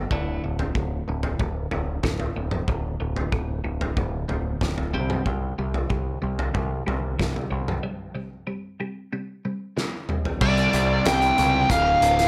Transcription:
0.11 0.37 D1 medium
0.11 0.41 D2 medium
0.11 0.42 A2 medium
0.11 0.42 D3 medium
0.11 kick medium
0.11 floor tom medium
0.44 0.70 D1 medium
0.44 0.72 D2 medium
0.44 0.73 A2 medium
0.59 floor tom medium
0.75 1.02 D1 medium
0.75 1.05 D2 medium
0.75 1.05 A2 medium
0.75 kick loud
1.08 1.34 D1 medium
1.08 1.37 D2 medium
1.08 1.37 A2 medium
1.23 floor tom medium
1.39 1.66 D1 medium
1.39 1.69 D2 medium
1.39 1.69 A2 medium
1.39 kick loud
1.39 mid tom medium
1.71 1.99 D1 medium
1.71 2.01 D2 medium
1.71 2.01 A2 medium
1.71 floor tom medium
2.03 2.30 D1 medium
2.03 2.33 D2 medium
2.03 2.34 A2 medium
2.03 kick loud
2.03 snare medium
2.03 mid tom medium
2.20 floor tom medium
2.36 2.63 D1 medium
2.36 2.66 D2 medium
2.36 2.66 A2 medium
2.51 mid tom medium
2.68 2.95 D1 medium
2.68 2.98 D2 medium
2.68 2.98 A2 medium
2.68 kick loud
2.68 floor tom medium
3.00 3.27 D1 medium
3.00 3.30 D2 medium
3.00 3.30 A2 medium
3.16 floor tom medium
3.32 3.59 D1 medium
3.32 3.62 D2 medium
3.32 3.62 A2 medium
3.32 kick loud
3.64 3.91 D1 medium
3.64 3.94 D2 medium
3.64 3.94 A2 medium
3.81 floor tom medium
3.97 4.24 D1 medium
3.97 4.26 D2 medium
3.97 4.26 A2 medium
3.97 kick loud
3.97 mid tom medium
4.28 4.56 D1 medium
4.28 4.58 D2 medium
4.28 4.58 A2 medium
4.28 floor tom medium
4.61 4.96 D1 medium
4.61 4.91 D2 medium
4.61 4.91 A2 medium
4.61 kick medium
4.61 snare medium
4.61 mid tom medium
4.78 floor tom medium
4.93 5.21 C2 medium
4.93 5.24 C3 medium
4.93 5.25 G3 medium
4.93 5.25 C4 loud
5.10 mid tom medium
5.25 5.53 C2 medium
5.25 5.55 C3 medium
5.25 5.55 G3 medium
5.25 kick medium
5.25 floor tom medium
5.58 5.85 C2 medium
5.58 5.88 C3 medium
5.58 5.88 G3 medium
5.74 floor tom medium
5.90 6.17 C2 medium
5.90 6.19 C3 medium
5.90 6.20 G3 medium
5.90 kick loud
6.22 6.50 C2 medium
6.22 6.52 C3 medium
6.22 6.52 G3 medium
6.39 floor tom medium
6.54 6.82 C2 medium
6.54 6.84 C3 medium
6.54 6.84 G3 medium
6.54 kick loud
6.54 mid tom medium
6.87 7.14 C2 medium
6.87 7.16 C3 medium
6.87 7.16 G3 medium
6.87 floor tom medium
7.19 7.47 C2 medium
7.19 7.49 C3 medium
7.19 7.49 G3 medium
7.19 kick medium
7.19 snare medium
7.19 mid tom medium
7.36 floor tom medium
7.51 7.79 C2 medium
7.51 7.81 C3 medium
7.51 7.81 G3 medium
7.68 mid tom medium
7.83 8.13 C3 medium
7.83 8.13 G3 medium
8.15 8.45 C3 medium
8.15 8.45 G3 medium
8.47 8.77 C3 medium
8.47 8.77 G3 medium
8.80 9.10 C3 medium
8.80 9.10 G3 medium
9.13 9.42 C3 medium
9.13 9.42 G3 medium
9.45 9.75 C3 medium
9.45 9.75 G3 medium
9.77 10.06 C3 medium
9.77 10.07 G3 medium
9.77 snare soft
10.09 10.39 C3 medium
10.09 10.39 G3 medium
10.09 mid tom medium
10.25 floor tom medium
10.41 10.66 C2 loud
10.41 11.05 C3 loud
10.41 11.05 G3 loud
10.41 11.07 C4 loud
10.41 11.08 D5 loud
10.41 kick loud
10.41 crash loud
10.57 closed hi-hat soft
10.73 10.99 C2 medium
10.73 closed hi-hat medium
11.06 11.31 C2 medium
11.06 11.37 C3 medium
11.06 11.37 G3 medium
11.06 11.39 C4 medium
11.06 11.71 G5 loud
11.06 snare loud
11.06 closed hi-hat loud
11.22 closed hi-hat soft
11.38 11.64 C#2 loud
11.38 11.69 C3 medium
11.38 11.69 G3 medium
11.38 11.70 C4 loud
11.38 closed hi-hat medium
11.69 11.95 D1 medium
11.69 12.27 D2 loud
11.69 12.27 A2 loud
11.69 12.27 D3 loud
11.69 12.27 F5 loud
11.69 kick loud
11.69 closed hi-hat loud
12.02 12.27 D1 medium
12.02 closed hi-hat medium
12.19 snare soft
12.19 closed hi-hat medium

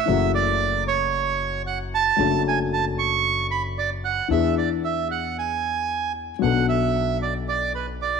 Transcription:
0.00 0.32 E5 medium
0.06 2.08 F#1 medium
0.06 2.08 F#2 medium
0.06 2.08 C#3 soft
0.06 2.07 E3 soft
0.06 2.08 F#3 medium
0.06 2.08 A3 soft
0.10 2.09 F#4 soft
0.35 0.84 D5 medium
0.88 1.62 C#5 medium
1.67 1.79 F#5 medium
1.94 2.43 A5 medium
2.16 4.19 F#1 medium
2.16 4.19 F#2 soft
2.16 2.18 F#3 soft
2.16 4.19 F#3 medium
2.16 4.18 A3 soft
2.16 4.19 D4 soft
2.16 4.20 A4 soft
2.48 2.59 G#5 medium
2.73 2.85 A5 medium
2.99 3.47 C#6 medium
3.51 3.63 B5 medium
3.78 3.90 D5 medium
4.05 4.28 F#5 medium
4.28 6.31 E2 medium
4.28 6.31 E2 soft
4.28 6.31 E3 soft
4.28 6.31 B3 soft
4.28 6.31 D4 soft
4.28 6.32 G#4 soft
4.28 4.55 E5 medium
4.58 4.69 D5 medium
4.84 5.08 E5 medium
5.11 5.37 F#5 medium
5.39 6.12 G#5 medium
6.39 8.19 B1 soft
6.39 8.19 B1 medium
6.39 8.19 B2 medium
6.39 8.19 F#3 soft
6.39 8.19 B3 soft
6.39 8.19 D4 soft
6.39 6.66 F#5 medium
6.43 8.19 A4 soft
6.69 7.18 E5 medium
7.22 7.34 D5 medium
7.48 7.73 D5 medium
7.75 7.87 B4 medium
8.02 8.19 D5 medium

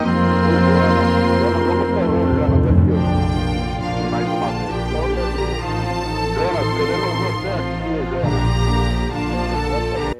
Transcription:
0.05 2.68 F1 medium
0.05 2.68 F2 medium
0.05 1.99 F3 medium
0.05 1.95 F3 medium
0.05 1.96 A#3 medium
0.05 1.95 C4 medium
0.05 1.96 C4 medium
0.05 1.99 F4 medium
0.05 2.00 F4 medium
0.05 2.01 A#4 medium
0.05 2.47 C6 medium
2.00 2.07 F2 soft
2.00 2.59 F3 medium
2.00 2.72 A3 medium
2.00 2.59 C4 medium
2.00 2.71 C4 medium
2.00 2.59 A4 medium
2.08 2.15 F2 soft
2.16 2.23 F2 soft
2.24 2.31 F2 soft
2.32 2.38 F2 medium
2.39 2.46 F2 medium
2.48 2.53 F2 medium
2.55 2.61 F2 medium
2.62 2.68 F2 medium
2.69 2.76 F2 medium
2.77 2.84 F2 medium
2.92 3.71 A#1 medium
2.92 3.13 F3 medium
2.92 3.12 D4 soft
2.92 3.13 D4 medium
2.92 3.34 D4 soft
2.92 3.13 A#4 soft
2.92 3.78 G5 medium
3.13 3.36 D3 soft
3.13 3.36 A#3 soft
3.13 3.37 F4 soft
3.13 3.37 D5 soft
3.36 3.59 F3 soft
3.36 3.58 D4 soft
3.36 3.59 D4 soft
3.36 4.69 F4 medium
3.36 3.58 A#4 soft
3.57 3.81 D3 soft
3.57 3.80 A#3 soft
3.57 3.82 F4 soft
3.57 3.81 D5 soft
3.80 4.59 A#1 medium
3.80 4.01 F3 soft
3.80 4.01 D4 soft
3.80 4.03 D4 soft
3.80 4.03 A#4 medium
3.80 4.26 F5 medium
4.01 4.24 D3 soft
4.01 4.24 A#3 soft
4.01 4.26 F4 soft
4.01 4.26 D5 soft
4.23 4.46 F3 soft
4.23 4.46 D4 soft
4.23 4.48 D4 soft
4.23 4.48 G5 medium
4.27 4.48 A#4 soft
4.46 4.69 D3 soft
4.46 4.69 A#3 soft
4.46 4.69 F4 soft
4.46 4.69 D5 soft
4.46 4.70 A5 medium
4.69 5.50 A#1 medium
4.69 4.90 F3 soft
4.69 4.90 D4 soft
4.69 5.61 G4 medium
4.69 4.91 A#4 soft
4.69 5.15 G5 medium
4.91 5.14 D3 soft
4.91 5.15 A#3 soft
4.91 5.15 F4 soft
4.91 5.15 D5 soft
5.13 5.37 F3 soft
5.13 5.37 D4 soft
5.13 5.38 D4 soft
5.13 5.38 A#4 soft
5.13 5.38 A5 medium
5.36 5.60 D3 soft
5.36 5.60 A#3 soft
5.36 5.61 F4 soft
5.36 5.61 D5 soft
5.36 5.61 A#5 medium
5.59 6.41 A1 medium
5.59 5.81 D#3 medium
5.59 5.81 D#4 medium
5.59 6.06 F4 medium
5.59 5.83 A4 medium
5.59 5.82 C5 medium
5.59 6.52 A5 medium
5.81 6.05 F3 soft
5.81 6.05 C4 soft
5.86 6.08 F4 soft
5.86 6.08 A4 soft
6.03 6.28 D#3 soft
6.03 6.28 D#4 soft
6.03 7.39 A4 medium
6.09 6.29 A4 soft
6.09 6.31 C5 soft
6.25 6.50 F3 soft
6.25 6.50 C4 soft
6.30 6.52 F4 soft
6.30 6.52 A4 soft
6.49 7.29 A1 medium
6.49 6.71 D#3 soft
6.49 6.71 D#4 soft
6.54 6.74 A4 soft
6.54 6.74 C5 soft
6.54 7.82 C6 medium
6.71 6.94 F3 soft
6.71 6.94 C4 soft
6.77 6.97 F4 soft
6.77 6.97 A4 soft
6.93 7.16 D#3 soft
6.93 7.16 D#4 soft
6.98 7.18 A4 soft
6.98 7.18 C5 soft
7.14 7.37 F3 soft
7.14 7.37 C4 soft
7.19 7.39 F4 soft
7.19 7.39 A4 soft
7.36 8.14 A1 medium
7.36 7.57 D#3 soft
7.36 7.57 D#4 soft
7.36 8.23 F4 medium
7.36 7.59 C5 soft
7.40 7.59 A4 soft
7.57 7.80 F3 soft
7.57 7.80 C4 soft
7.61 7.82 F4 soft
7.61 7.81 A4 soft
7.79 8.02 D#3 soft
7.79 8.02 D#4 soft
7.79 8.01 A4 soft
7.79 8.03 C5 soft
8.01 8.24 F3 soft
8.01 8.24 C4 soft
8.01 8.25 F4 soft
8.01 8.24 A4 soft
8.22 9.02 A#1 medium
8.22 9.50 A#2 medium
8.22 8.44 D3 medium
8.22 8.44 D4 medium
8.22 9.12 G4 medium
8.22 8.45 A#4 medium
8.22 8.45 F5 medium
8.22 9.08 A#5 medium
8.45 8.68 F3 soft
8.45 8.68 A#3 soft
8.45 8.68 F4 soft
8.45 8.68 D5 soft
8.68 8.90 D3 soft
8.68 8.90 D4 soft
8.68 8.90 A#4 soft
8.68 8.90 F5 soft
8.89 9.12 F3 soft
8.89 9.12 A#3 soft
8.89 9.12 F4 soft
8.89 9.12 D5 soft
9.12 9.88 A#1 medium
9.12 9.32 D3 soft
9.12 9.32 D4 soft
9.12 9.55 F4 medium
9.12 9.32 A#4 soft
9.12 9.32 F5 medium
9.12 9.98 A5 medium
9.33 9.55 F3 soft
9.33 9.55 A#3 soft
9.33 9.55 F4 soft
9.33 9.55 D5 soft
9.53 9.76 D3 soft
9.53 9.76 D4 soft
9.53 9.98 A4 medium
9.53 9.76 A#4 soft
9.53 9.76 F5 soft
9.74 9.98 F3 soft
9.74 9.98 A#3 soft
9.74 9.97 F4 soft
9.74 9.97 D5 soft
9.97 10.13 A#1 medium
9.97 10.13 D3 soft
9.97 10.13 D4 medium
9.97 10.13 G4 medium
9.97 10.13 A#4 soft
9.97 10.13 F5 soft
9.97 10.13 A#5 medium

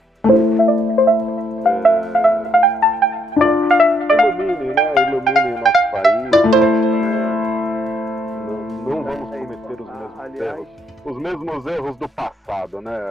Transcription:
0.24 3.34 A3 medium
0.29 3.37 E4 medium
0.29 0.57 C5 loud
0.33 3.39 C5 medium
0.59 0.68 E5 medium
0.68 0.96 D5 medium
0.98 1.06 C5 medium
1.07 1.62 E5 medium
1.66 1.84 F5 medium
1.85 2.13 E5 loud
2.15 2.23 F5 medium
2.24 2.52 E5 medium
2.54 2.62 F5 medium
2.63 2.81 G5 medium
2.82 3.01 A5 medium
3.02 3.39 G5 medium
3.36 6.27 D4 medium
3.41 6.29 F4 medium
3.41 3.69 D5 medium
3.45 6.31 D5 medium
3.71 3.79 F5 medium
3.80 4.08 E5 medium
4.10 4.18 D5 medium
4.19 4.74 F5 medium
4.77 4.95 G5 medium
4.97 5.25 F5 loud
5.26 5.35 G5 medium
5.36 5.64 F5 medium
5.65 5.74 G5 medium
5.75 6.03 F5 medium
6.05 6.31 E5 medium
6.32 6.51 E4 medium
6.32 6.53 F4 soft
6.32 6.51 D5 medium
6.36 6.54 D5 medium
6.44 10.74 A3 medium
6.53 10.83 E4 medium
6.53 7.65 C5 medium
6.61 10.92 C5 medium

